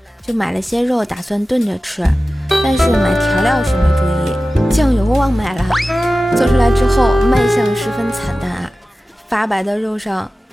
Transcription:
0.28 closed hi-hat soft
0.72 closed hi-hat soft
1.16 closed hi-hat soft
1.61 closed hi-hat soft
2.05 2.75 D2 medium
2.05 ride soft
2.49 2.64 G4 medium
2.49 hi-hat pedal soft
2.49 ride medium
2.78 2.92 D#2 medium
2.78 2.92 G3 medium
2.78 2.92 C4 soft
2.78 2.86 E4 medium
2.78 2.92 F4 soft
2.78 2.93 B4 medium
2.78 2.93 E5 medium
2.78 ride soft
2.93 3.78 A1 medium
2.93 3.68 D4 medium
2.93 ride soft
3.38 hi-hat pedal soft
3.38 ride medium
3.67 4.55 C4 medium
3.67 kick medium
3.67 ride medium
3.81 4.51 D2 medium
4.27 hi-hat pedal soft
4.27 ride medium
4.55 4.69 A2 medium
4.55 4.69 E3 medium
4.55 4.69 A3 medium
4.55 4.69 D4 medium
4.55 4.69 G4 medium
4.55 4.69 C5 medium
4.55 ride soft
4.70 5.40 A1 medium
4.70 ride medium
5.15 hi-hat pedal medium
5.15 ride medium
5.44 muted upright bass stroke soft
5.44 ride soft
5.58 6.43 A#1 medium
5.58 ride medium
5.89 6.48 F4 medium
6.02 hi-hat pedal medium
6.02 ride medium
6.32 6.45 F3 medium
6.32 6.46 A#3 medium
6.32 6.46 D#4 medium
6.32 6.46 G#4 medium
6.32 6.46 C5 medium
6.32 ride soft
6.46 7.31 F1 medium
6.46 7.35 G4 medium
6.46 ride medium
6.77 snare soft
6.92 hi-hat pedal soft
6.92 ride medium
7.21 ride soft
7.35 8.20 A#1 medium
7.35 7.84 G#4 medium
7.35 ride medium
7.65 ride medium
7.80 8.69 C#4 medium
7.80 hi-hat pedal medium
8.09 snare soft
8.09 ride soft
8.23 8.93 F1 medium
8.23 snare soft
8.39 snare soft
8.53 8.67 F3 medium
8.53 8.67 A#3 medium
8.53 8.67 D#4 medium
8.53 8.67 G#4 medium
8.53 8.67 C5 medium
8.53 snare medium
8.69 snare soft
8.69 hi-hat pedal soft
8.98 9.12 G#1 medium
8.98 9.12 D#3 medium
8.98 9.12 G#3 medium
8.98 9.12 C#4 medium
8.98 9.12 G4 medium
8.98 9.12 A#4 medium
8.98 kick medium
8.98 crash medium

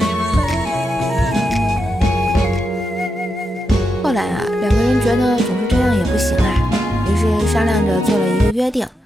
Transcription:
0.00 0.99 F#3 medium
0.00 1.00 F4 medium
0.00 1.01 G#4 medium
0.00 1.02 A#4 loud
0.00 1.97 C#5 loud
0.00 1.97 C#6 loud
0.00 0.45 C#6 loud
0.00 snare loud
0.00 closed hi-hat medium
0.00 high conga medium
0.33 0.59 F1 medium
0.33 kick medium
0.33 open hi-hat medium
0.33 low conga medium
0.43 0.67 A#5 loud
0.52 low conga medium
0.65 0.86 G#5 loud
0.65 closed hi-hat medium
0.65 muted conga soft
0.87 1.11 G#5 medium
0.99 1.73 F#3 medium
0.99 1.74 F4 medium
0.99 1.74 G#4 medium
0.99 1.74 A#4 medium
0.99 muted fingered electric bass stroke soft
0.99 closed hi-hat medium
1.10 1.33 A#5 medium
1.18 1.31 A#1 medium
1.18 kick medium
1.32 1.79 G#5 medium
1.32 snare loud
1.32 closed hi-hat medium
1.32 high conga medium
1.52 1.69 G#1 medium
1.52 high conga medium
1.69 1.94 G1 loud
1.69 closed hi-hat medium
1.78 2.01 F#5 medium
2.00 2.25 F#1 medium
2.00 2.24 F#3 loud
2.00 2.25 F4 loud
2.00 2.25 G#4 loud
2.00 2.25 A#4 loud
2.00 2.25 C#5 loud
2.00 2.46 G#5 loud
2.00 2.24 C#6 medium
2.00 kick loud
2.00 snare medium
2.00 crash medium
2.33 2.59 F#1 medium
2.33 2.57 F#3 loud
2.33 2.58 F4 loud
2.33 2.58 G#4 loud
2.33 2.59 A#4 loud
2.33 2.58 C#5 loud
2.33 2.58 C#6 loud
2.33 kick loud
2.33 snare loud
2.44 3.68 F5 medium
3.68 3.93 F#1 loud
3.68 3.92 F#3 medium
3.68 3.93 F4 medium
3.68 4.01 F#4 medium
3.68 3.93 G#4 loud
3.68 3.94 A#4 medium
3.68 3.94 C#5 medium
3.68 3.94 C#6 medium
3.68 kick loud
3.68 snare loud
3.68 crash medium
4.04 4.12 F#4 medium
4.38 5.34 G#4 loud
4.70 5.22 G#1 medium
4.70 8.52 D#3 medium
4.70 6.04 F#3 medium
4.70 4.95 G#3 medium
4.70 7.37 G#3 medium
4.70 6.04 B3 medium
4.70 6.04 F#4 medium
4.70 4.96 F#4 medium
4.70 6.03 F#4 medium
4.70 4.96 A#4 medium
4.70 4.97 B4 medium
4.70 6.03 D#5 medium
4.70 6.03 B5 medium
4.70 kick loud
4.70 crash medium
4.70 muted conga soft
5.03 5.17 G#3 medium
5.03 5.17 F#4 medium
5.03 5.18 A#4 medium
5.03 5.18 B4 medium
5.03 closed hi-hat medium
5.03 muted conga medium
5.21 6.04 G#3 medium
5.21 6.04 B3 medium
5.21 6.05 F#4 medium
5.21 6.05 G#4 medium
5.38 5.74 A#4 medium
5.38 snare loud
5.38 closed hi-hat loud
5.38 high conga medium
5.71 5.97 F#1 medium
5.71 5.87 B2 medium
5.71 5.87 A#3 medium
5.71 5.87 D#4 medium
5.71 6.05 B4 medium
5.71 kick medium
5.71 closed hi-hat medium
5.71 low conga medium
5.92 snare soft
6.04 6.31 C#2 loud
6.04 6.20 B2 medium
6.04 7.12 C#3 medium
6.04 6.20 G#3 medium
6.04 7.13 B3 medium
6.04 7.38 B3 medium
6.04 7.38 C#4 medium
6.04 6.20 D#4 medium
6.04 7.13 D#4 medium
6.04 7.36 F4 medium
6.04 7.38 F4 medium
6.04 7.14 F4 medium
6.04 6.42 C#5 medium
6.04 7.37 D#5 medium
6.04 7.36 G#5 medium
6.04 closed hi-hat medium
6.04 muted conga soft
6.38 6.50 B2 medium
6.38 6.50 G#3 medium
6.38 6.50 D#4 medium
6.38 6.71 F4 medium
6.38 muted fingered electric bass stroke soft
6.38 kick loud
6.38 closed hi-hat medium
6.38 muted conga soft
6.56 6.68 B1 medium
6.56 kick medium
6.71 7.36 B2 medium
6.71 7.36 G#3 medium
6.71 7.43 F4 medium
6.71 7.36 F4 medium
6.71 snare loud
6.71 closed hi-hat medium
6.71 high conga medium
6.90 7.02 G#1 medium
6.90 high conga medium
7.06 7.32 E2 loud
7.06 closed hi-hat medium
7.38 7.92 D#2 medium
7.38 7.64 D#3 medium
7.38 8.52 F#3 medium
7.38 8.52 B3 medium
7.38 7.64 B3 medium
7.38 7.65 C#4 medium
7.38 8.52 F#4 medium
7.38 7.81 G#4 loud
7.38 8.52 A#4 medium
7.38 7.65 A#4 medium
7.38 8.52 D#5 medium
7.38 8.52 A#5 loud
7.38 closed hi-hat medium
7.38 muted conga soft
7.72 7.85 D#3 medium
7.72 7.86 B3 medium
7.72 7.86 C#4 medium
7.72 7.87 A#4 medium
7.72 closed hi-hat medium
7.72 muted conga medium
7.90 8.52 D#3 medium
7.90 8.52 B3 medium
7.90 8.52 C#4 medium
7.90 8.52 F#4 medium
8.07 8.52 A#4 loud
8.07 snare loud
8.07 closed hi-hat medium
8.07 high conga medium
8.40 8.52 B1 medium
8.40 8.52 B2 medium
8.40 8.52 A#3 medium
8.40 8.52 D#4 medium
8.40 kick loud
8.40 closed hi-hat medium

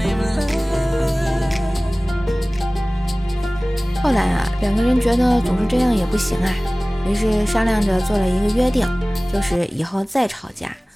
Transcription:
0.04 5.43 G1 medium
0.04 9.56 F3 medium
0.04 5.41 G3 medium
0.04 9.56 F4 medium
0.04 5.42 F4 medium
0.04 0.73 G4 medium
0.04 shaker soft
0.10 5.44 A#4 medium
0.41 shaker medium
0.58 triangle soft
0.58 shaker soft
0.74 0.84 F4 medium
0.74 shaker soft
0.92 1.07 A#4 medium
1.08 triangle medium
1.08 shaker medium
1.26 1.35 G5 medium
1.26 shaker soft
1.41 2.07 G4 medium
1.41 shaker soft
1.75 shaker medium
1.92 shaker soft
2.08 2.19 F4 medium
2.08 shaker soft
2.27 2.42 A#4 medium
2.42 shaker medium
2.60 2.69 G5 medium
2.60 shaker soft
2.75 3.42 G4 medium
2.75 shaker soft
3.08 shaker medium
3.29 shaker soft
3.43 3.54 F4 medium
3.43 shaker soft
3.62 3.76 A#4 medium
3.77 triangle medium
3.77 shaker medium
3.95 4.04 G5 medium
3.95 shaker soft
4.11 4.77 G4 medium
4.11 shaker soft
4.45 shaker medium
4.63 shaker soft
4.77 4.89 F4 medium
4.77 shaker soft
4.96 5.11 A#4 medium
5.12 shaker medium
5.30 5.39 G5 medium
5.30 shaker soft
5.44 9.56 F1 medium
5.44 9.56 F3 medium
5.44 9.56 D#4 medium
5.44 6.12 G4 medium
5.44 9.56 G4 medium
5.44 shaker soft
5.49 9.56 A4 medium
5.79 shaker medium
5.97 triangle soft
5.97 shaker soft
6.12 6.24 F4 medium
6.12 shaker soft
6.32 6.46 A4 medium
6.46 triangle medium
6.46 shaker medium
6.65 6.74 G5 medium
6.65 shaker soft
6.80 7.46 G4 medium
6.80 shaker soft
7.14 shaker medium
7.32 shaker soft
7.48 7.58 F4 medium
7.48 shaker soft
7.66 7.81 A4 medium
7.81 shaker medium
7.99 8.09 G5 medium
7.99 shaker soft
8.14 8.81 G4 medium
8.14 shaker soft
8.49 shaker medium
8.67 shaker soft
8.83 8.93 F4 medium
8.83 shaker soft
9.01 9.16 A4 medium
9.15 triangle medium
9.15 shaker medium
9.34 9.44 G5 medium
9.34 shaker soft
9.50 9.56 G4 medium
9.50 shaker soft

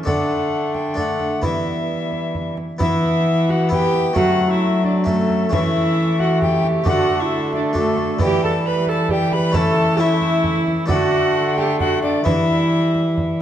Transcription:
0.03 1.41 D3 medium
0.03 0.93 A3 soft
0.03 0.94 A3 medium
0.03 0.94 D4 medium
0.03 0.95 A4 medium
0.03 0.76 F#5 medium
0.03 frame drum medium
0.08 1.40 D3 medium
0.08 0.97 D4 medium
0.74 0.98 G5 medium
0.74 frame drum soft
0.94 1.41 A3 soft
0.94 1.41 D4 soft
0.94 1.46 D4 medium
0.94 1.42 A4 soft
0.94 frame drum soft
0.98 1.43 A3 medium
0.98 1.43 F#5 medium
1.20 frame drum soft
1.42 2.59 E3 medium
1.42 2.57 E3 soft
1.42 2.57 G3 medium
1.42 2.76 B3 soft
1.42 2.61 B3 medium
1.42 2.77 E4 soft
1.42 2.56 E5 medium
1.42 frame drum medium
2.12 frame drum soft
2.35 frame drum soft
2.57 frame drum soft
2.78 4.12 E3 medium
2.78 3.67 B3 medium
2.78 3.68 B3 medium
2.78 3.68 E4 medium
2.78 3.51 E4 loud
2.78 3.52 E5 loud
2.78 frame drum medium
3.49 3.70 F#4 medium
3.49 3.72 F#5 loud
3.49 frame drum soft
3.69 4.14 B3 medium
3.69 4.16 B3 medium
3.69 4.14 E4 medium
3.69 4.14 G4 loud
3.69 4.18 G5 loud
3.69 frame drum medium
3.94 frame drum soft
4.13 5.47 F#3 medium
4.13 5.49 F#3 medium
4.13 5.02 A3 medium
4.13 5.04 A3 medium
4.13 5.03 C#4 medium
4.13 4.48 F#4 loud
4.13 4.52 F#5 loud
4.13 frame drum medium
4.49 4.82 E4 medium
4.49 4.86 E5 loud
4.84 4.92 D4 medium
4.84 5.07 D5 loud
4.84 frame drum soft
5.04 5.48 A3 medium
5.04 5.51 A3 medium
5.04 5.49 C#4 medium
5.04 5.51 A4 medium
5.04 frame drum medium
5.30 frame drum soft
5.49 6.84 E3 medium
5.49 6.83 E3 medium
5.49 6.81 A3 medium
5.49 6.84 A3 medium
5.49 6.82 C#4 medium
5.49 6.18 E4 loud
5.49 6.22 E5 loud
5.49 frame drum medium
6.19 6.43 F#4 medium
6.19 6.42 F#5 loud
6.19 frame drum soft
6.42 6.89 G4 loud
6.42 6.67 G5 loud
6.42 frame drum medium
6.63 frame drum medium
6.84 8.18 D3 medium
6.84 8.17 D3 medium
6.84 7.72 A3 medium
6.84 7.75 A3 medium
6.84 7.73 D4 medium
6.84 7.73 F#4 medium
6.84 7.23 F#4 loud
6.84 7.22 F#5 loud
6.84 frame drum medium
7.20 7.54 E4 loud
7.20 7.54 E5 loud
7.53 7.76 D4 medium
7.53 7.60 D5 loud
7.53 frame drum soft
7.73 8.18 A3 medium
7.73 8.23 A3 medium
7.73 8.19 D4 medium
7.73 8.19 F#4 medium
7.73 frame drum medium
7.77 8.21 A3 medium
7.77 8.24 A4 loud
7.97 frame drum medium
8.19 10.90 E3 medium
8.19 10.86 E3 medium
8.19 9.10 G3 medium
8.19 9.50 B3 medium
8.19 9.51 E4 medium
8.19 8.44 G4 loud
8.19 8.45 G5 loud
8.19 frame drum medium
8.44 8.53 A4 loud
8.44 8.68 A5 loud
8.66 8.90 B4 loud
8.66 8.88 B5 loud
8.86 9.12 A4 loud
8.86 9.11 A5 loud
8.86 frame drum soft
9.09 9.57 G3 medium
9.09 9.35 G4 loud
9.09 9.34 G5 loud
9.09 frame drum medium
9.32 9.58 B4 loud
9.32 9.56 B5 loud
9.32 frame drum medium
9.52 9.96 A3 medium
9.52 9.87 A3 medium
9.52 9.97 C#4 medium
9.52 9.98 E4 medium
9.52 10.01 A5 loud
9.52 frame drum medium
9.56 10.00 A4 loud
9.97 10.85 A3 medium
9.97 10.61 A3 medium
9.97 10.86 C#4 medium
9.97 10.88 E4 loud
9.97 10.87 E4 medium
9.97 10.62 E5 loud
10.21 frame drum soft
10.44 frame drum medium
10.67 frame drum medium
10.86 12.25 D3 medium
10.86 12.22 D3 medium
10.86 12.20 A3 medium
10.86 12.21 D4 medium
10.86 11.56 F#4 loud
10.86 12.21 A4 medium
10.86 11.59 F#5 loud
10.86 frame drum medium
10.90 11.77 A3 medium
11.58 11.80 G4 loud
11.58 11.79 G5 loud
11.58 frame drum soft
11.80 12.27 A3 medium
11.80 12.03 F#4 loud
11.80 12.02 F#5 loud
11.80 frame drum medium
12.03 12.26 D4 medium
12.03 12.26 D5 loud
12.03 frame drum soft
12.24 13.41 E3 medium
12.24 13.40 E3 medium
12.24 13.41 G3 medium
12.24 13.42 B3 medium
12.24 13.42 E4 medium
12.24 13.39 E4 loud
12.24 13.40 E5 loud
12.24 frame drum medium
12.95 frame drum soft
13.18 frame drum medium

